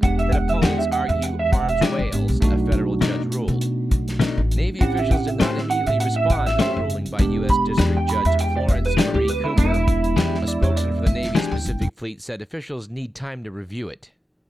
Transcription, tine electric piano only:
0.01 G#3 B3 D4 G4
2.12 G#3 B3 D4 G4
2.41 A3 D4 D#4 F#4
4.79 C4 C#4 E4
4.83 G4
7.18 G#3 B3 D4 G4
9.56 G#3 B3 D4 E4
10.48 D5
10.64 C#5
10.77 D5
11.07 E5
11.36 G#5
11.52 G5

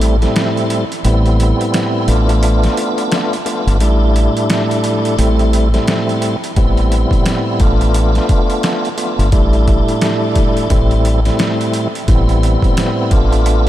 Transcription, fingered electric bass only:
Already playing: A1
1.05 A1
2.08 A1
3.67 G1
3.80 A1
5.18 A1
6.57 A1
7.60 A1
9.19 G1
9.32 A1
10.70 A1
12.08 A1
13.12 A1

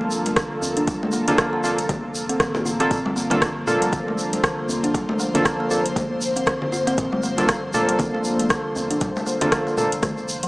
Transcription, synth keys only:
Already playing: A#3 D4 F4 A4
1.28 A#3 D4 F4 A4
1.64 A#3 D4 F4 A4
2.80 A#3 D4 F4 A4
3.31 A#3 D4 F4 A4
3.67 A#3 D4 F4 A4
5.35 A#3 D4 F4 A4
5.71 A#3 D4 F4 A4
7.38 A#3 D4 F4 A4
7.74 A#3 D4 F4 A4
9.42 A#3 D4 F4 A4
9.78 A#3 D4 F4 A4

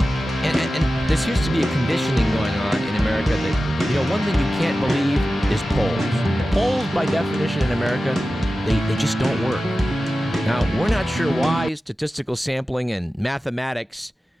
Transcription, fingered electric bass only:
0.00 C2
0.55 E2
0.82 C3
1.09 C2
1.36 C2
1.50 E2
1.92 C3
2.18 D#2
2.73 C3
2.99 D#2
3.26 D#3
3.68 D#2
3.93 F2
4.34 G2
4.88 C3
5.17 G3
5.43 G2
5.71 G2
5.85 A#2
6.25 G3
6.53 G2
6.93 G3
7.20 G3
7.60 G2
7.89 G3
8.30 F2
8.57 G2
8.70 A2
8.98 A2
9.25 E2
9.64 F#3
9.91 C#3
10.33 A2
10.61 F#2
10.88 E2
11.30 E3
11.57 E3

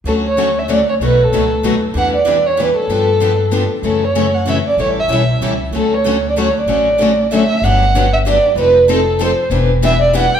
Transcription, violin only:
0.07 A4
0.26 C#5
0.59 E5
0.71 D5
0.89 C#5
1.05 B4
1.24 A4
1.98 F#5
2.15 D5
2.47 C#5
2.61 B4
2.77 A4
3.85 A4
4.04 C#5
4.34 F#5
4.49 E5
4.67 D5
4.81 C#5
4.99 E5
5.77 A4
5.94 C#5
6.29 D5
6.40 C#5
6.60 D5
7.34 E5
7.64 F#5
8.13 E5
8.28 D5
8.59 B4
8.91 A4
9.22 C5
9.85 E5
10.01 D5
10.17 F#5
10.35 G5

